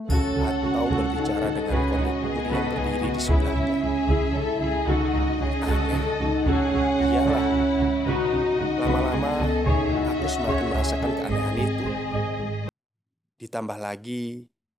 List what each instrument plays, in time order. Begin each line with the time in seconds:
0.08 double bass section C#2, cello section C#3, french horn section C#4, viola section F#4 A4, violin section A4 F#5, taiko, triangle
0.36 double bass section C#2, cello section C#3, viola section C#4 F#4
0.63 double bass section C#2, cello section C#3, viola section F#4, violin section F#4
0.89 double bass section C#2, cello section C#3, viola section F#4 A4, violin section A4, taiko
1.16 double bass section C#2, cello section C#3, viola section C#4 F#4, french horn section D#4
1.44 double bass section C#2, cello section C#3, viola section F#4
1.70 double bass section C#2, cello section C#3, french horn section C#4, viola section F#4 B4, violin section G#4 D#5
1.96 double bass section C#2, cello section C#3, viola section D#4 F#4, violin section F#4
2.22 double bass section C#2, cello section C#3, french horn section B3, viola section F#4, violin section G#4
2.50 double bass section C#2, cello section C#3, viola section F#4 B4, violin section A4
2.76 double bass section C#2, cello section C#3, french horn section B3, viola section D#4 F#4, violin section G#4
3.02 double bass section C#2, cello section C#3, viola section F#4, violin section F#4
3.28 double bass section C#2, cello section C#3, french horn section C#4, viola section E4 G#4, violin section E4 E5, taiko
3.55 double bass section C#2, cello section C#3, viola section C#4 E4
3.81 double bass section C#2, cello section C#3, viola section E4, violin section G#4
4.08 double bass section C#2, cello section C#3, viola section E4 G#4, taiko
4.33 double bass section C#2, cello section C#3, viola section C#4 E4, french horn section E4, violin section A4
4.60 double bass section C#2, cello section C#3, viola section E4, violin section G#4
4.86 double bass section C#2, cello section C#3, french horn section D#4, viola section F#4 A4, violin section F#4 D#5
5.13 double bass section C#2, cello section C#3, viola section D#4 F#4
5.40 double bass section C#2, cello section C#3, french horn section C#4, viola section F#4, violin section G#4
5.66 double bass section C#2, cello section C#3, viola section F#4 A4, violin section A4
5.93 double bass section C#2, cello section C#3, viola section D#4 F#4
6.20 double bass section C#2, cello section C#3, french horn section D#4, viola section F#4
6.45 double bass section C#2, cello section C#3, french horn section C#4, viola section F#4 A4, violin section G#4 F#5, taiko
6.73 double bass section C#2, cello section C#3, viola section C#4 F#4
6.99 double bass section C#2, cello section C#3, viola section F#4, violin section F#4
7.25 double bass section C#2, cello section C#3, violin section E4, viola section F#4 A4
7.52 double bass section C#2, cello section C#3, viola section C#4 F#4
7.79 double bass section C#2, cello section C#3, viola section F#4
8.06 double bass section C#2, cello section C#3, violin section D#4 D#5, french horn section F#4, viola section F#4 B4
8.33 double bass section C#2, cello section C#3, viola section D#4 F#4
8.59 double bass section C#2, cello section C#3, french horn section D#4, violin section F#4, viola section F#4
8.86 double bass section C#2, cello section C#3, viola section F#4 B4
9.11 double bass section C#2, cello section C#3, french horn section B3, viola section D#4 F#4, violin section G#4
9.39 double bass section C#2, cello section C#3, viola section F#4, violin section A4
9.65 double bass section C#2, cello section C#3, french horn section D#4, viola section G#4 C#5, violin section G#4 E5, taiko
9.93 double bass section C#2, cello section C#3, viola section E4 G#4, violin section F#4
10.20 double bass section C#2, cello section C#3, french horn section C#4, viola section G#4
10.47 double bass section C#2, cello section C#3, viola section G#4 C#5, taiko
10.74 double bass section C#2, cello section C#3, viola section E4 G#4, violin section G#4
11.02 double bass section C#2, cello section C#3, viola section G#4, violin section A4
11.29 double bass section G#1, cello section G#2, french horn section C4, violin section G#4 D#5, viola section G#4 D#5
11.57 double bass section G#1, cello section G#2, viola section G#4
11.84 double bass section G#1, cello section G#2, viola section G#4 C5
12.12 double bass section G#1, cello section G#2, viola section G#4 D#5
12.39 double bass section G#1, cello section G#2, viola section G#4